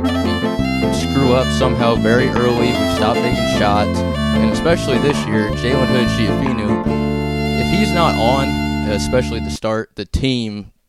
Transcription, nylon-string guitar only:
\new Staff \with { instrumentName = "Nylon-string guitar" } { \time 7/8 \key d \minor \tempo 4 = 153 r8 <f a c' f' a'>8 <f a c' f' a'>8 r8 <f a c' f' a'>8 r8 <f a c' f' a'>8 | r8 <f a d' f' a'>8 <f a d' f' a'>8 r8 <f a d' f' a'>8 r8 <f a d' f' a'>8 | r8 <f a c' f' a'>8 <f a c' f' a'>8 r8 <f a c' f' a'>8 r8 <f a c' f' a'>8 | r8 <f a d' f' a'>8 <f a d' f' a'>8 r8 <f a d' f' a'>8 r8 <f a d' f' a'>8 |
r8 <f a d' f' a'>8 <f a d' f' a'>8 r8 <f a d' f' a'>8 r8 <f a d' f' a'>8 | <a d' f' a'>2.~ <a d' f' a'>8~ | <a d' f' a'>2.~ <a d' f' a'>8 | }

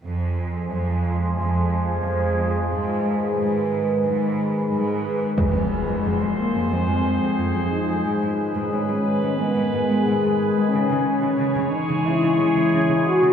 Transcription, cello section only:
\new Staff \with { instrumentName = "Cello section" } { \clef bass \time 4/4 \key aes \mixolydian \tempo 4 = 90 f,4 f,4 f,4 f,4 | aes,4 aes,4 aes,4 aes,4 | f,16 f,16 r16 f,16 f,16 f,16 r16 f,16 f,16 f,16 f,16 f,16 f,16 f,16 r16 f,16 | aes,16 aes,16 r16 aes,16 aes,16 aes,16 r16 aes,16 aes,16 aes,16 aes,16 aes,16 aes,16 aes,16 r16 aes,16 |
des16 des16 r16 des16 des16 des16 r16 des16 des16 des16 des16 des16 des16 des16 r16 des16 | }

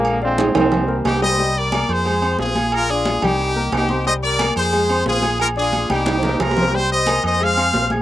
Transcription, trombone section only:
\new Staff \with { instrumentName = "Trombone section" } { \clef bass \time 4/4 \key c \minor \tempo 4 = 179 << { bes8 c'4 c'4. r4 | r1 | r1 | r1 |
r1 | r1 | } \\ { <d f>8 <f aes>4 <ees g>2 r8 | r1 | r1 | r1 |
r1 | r1 | } >> }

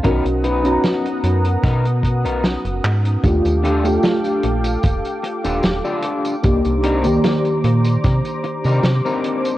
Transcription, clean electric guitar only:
\new Staff \with { instrumentName = "Clean electric guitar" } { \time 4/4 \key ees \lydian \tempo 4 = 75 <b dis' ais'>16 r16 <b dis' b'>8. r8. <b dis' ais'>16 r8 <b dis' ais'>16 r4 | r8 <d' f' g' a'>16 r2 <d' f' g' a'>16 r16 <d' f' g' a'>8. | r8 <c' d' ees' bes'>16 r2 <c' d' ees' bes'>16 r16 <c' d' ees' bes'>8. | }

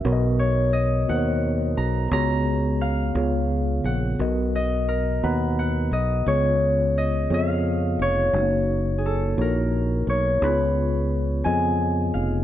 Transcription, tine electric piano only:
<<
  \new Staff \with { instrumentName = "Tine electric piano" } { \time 6/8 \key cis \mixolydian \tempo 4. = 58 <b fis' ais' cis'' dis''>4 r8 <b fis' ais' bis' cis''>4 r8 | <b fis' gis' cis''>4 r8 <b eis' gis' cis''>4 r8 | <b fis' ais' dis''>4 r8 <b fis' fis'' ais''>4 r8 | <b eis' gis' cis''>4 r8 <b eis' gis' cis''>4 r8 |
<gis ais dis' fis' cis''>4 r8 <ais dis' fis' cis''>4 r8 | <b dis' eis' gis' cis''>4 r8 <b eis' gis' dis''>4 r8 | }
  \new Staff \with { instrumentName = "Tine electric piano" } { \clef bass \time 6/8 \key cis \mixolydian b,4. r4. | cis4. cis4. | b,4. r4. | cis4. r4. |
r2. | cis4. r4. | }
>>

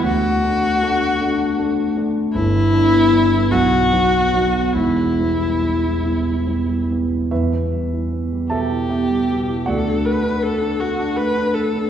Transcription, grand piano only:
<<
  \new Staff \with { instrumentName = "Grand piano" } { \time 6/8 \key e \minor \tempo 4. = 51 r2. | r2. | r2. | <e' b' e''>4. <a' e'' a''>8 <g' e'' g''>4 |
<fis' d'' fis''>2~ <fis' d'' fis''>8 r8 | }
  \new Staff \with { instrumentName = "Grand piano" } { \time 6/8 \key e \minor d,8 <a d'>8 <a d'>8 <a d'>8 <a d'>8 <a d'>8 | g,,8 <g b d'>8 <g b d'>8 b,,8 <fis b dis'>8 <fis b dis'>8 | <e,, e,>8 <g b e'>8 <g b e'>8 <g b e'>8 <g b e'>8 <g b e'>8 | e,16 b16 g16 e'16 b16 g16 b,16 e'16 b16 g16 b,16 e'16 |
d,16 d'16 a16 d'16 a16 d'16 a16 d'16 a16 d'16 a16 d'16 | }
>>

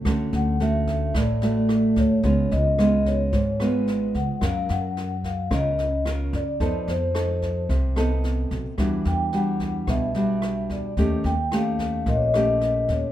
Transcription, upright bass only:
\new Staff \with { instrumentName = "Upright bass" } { \clef bass \time 4/4 \key e \dorian \tempo 4 = 110 d,8 d,4. a,,4. d,16 r16 | cis,8 cis,4. gis,,4. cis,16 r16 | fis,8 fis,4. cis,4. fis,16 r16 | f,8 f,4. c,4. b,,16 r16 |
e,8 e,4. b,,4. e,16 r16 | ees,8 ees,4. bes,,4. ees,16 r16 | }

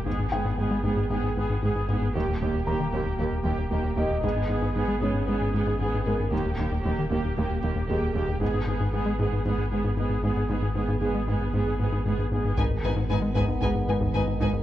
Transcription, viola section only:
\new Staff \with { instrumentName = "Viola section" } { \time 4/4 \key gis \minor \tempo 4 = 115 <b gis'>8 <b gis'>8 <b gis'>8 <b gis'>8 <b gis'>8 <b gis'>8 <b gis'>8 <b gis'>8 | <ais g'>8 <ais g'>8 <ais g'>8 <ais g'>8 <ais g'>8 <ais g'>8 <ais g'>8 <ais g'>8 | <b gis'>8 <b gis'>8 <b gis'>8 <b gis'>8 <b gis'>8 <b gis'>8 <b gis'>8 <b gis'>8 | <ais g'>8 <ais g'>8 <ais g'>8 <ais g'>8 <ais g'>8 <ais g'>8 <ais g'>8 <ais g'>8 |
<b gis'>8 <b gis'>8 <b gis'>8 <b gis'>8 <b gis'>8 <b gis'>8 <b gis'>8 <b gis'>8 | <b gis'>8 <b gis'>8 <b gis'>8 <b gis'>8 <b gis'>8 <b gis'>8 <b gis'>8 <b gis'>8 | dis'8 dis'8 dis'8 dis'8 dis'8 dis'8 dis'8 dis'8 | }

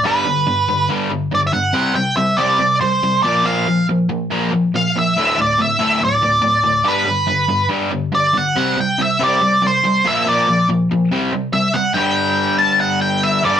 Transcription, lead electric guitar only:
\new Staff \with { instrumentName = "Lead electric guitar" } { \time 4/4 \key g \major \tempo 4 = 141 b'2 r4 \tuplet 3/2 { d''8 e''16 fis''8.~ } | fis''8 g''8 e''8 d''4 c''4 d''8 | f''4 r2 f''8 e''8~ | e''8 d''8 e''4 d''2 |
b'2 r4 d''8 fis''8~ | fis''8 g''8 e''8 d''4 c''4 e''8 | d''4 r2 e''8 fis''8 | g''4. a''8 fis''8 g''8 e''8 d''8 | }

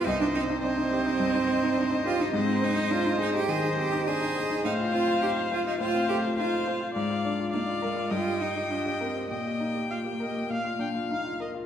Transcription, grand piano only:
\new Staff \with { instrumentName = "Grand piano" } { \time 4/4 \key c \minor \tempo 4 = 104 c,16 ees'16 c'16 ees'16 d'16 ees'16 g'16 ees'16 g,16 ees'16 c'16 ees'16 d'16 ees'16 g'16 ees'16 | \key ees \major aes,16 ees'16 c'16 ees'16 d'16 ees'16 aes'16 ees'16 ees16 ees'16 c'16 ees'16 d'16 ees'16 aes'16 ees'16 | a,16 f'16 c'16 f'16 ees'16 f'16 c''16 f'16 a,16 c'16 a16 f'16 ees'16 f'16 c''16 f'16 | aes,16 f'16 d'16 f'16 ees'16 f'16 bes'16 f'16 g,16 g'16 ees'16 g'16 f'16 g'16 bes'16 g'16 |
bes,16 g'16 ees'16 g'16 f'16 g'16 bes'16 g'16 bes,16 f'16 d'16 f'16 ees'16 f'16 bes'16 f'16 | }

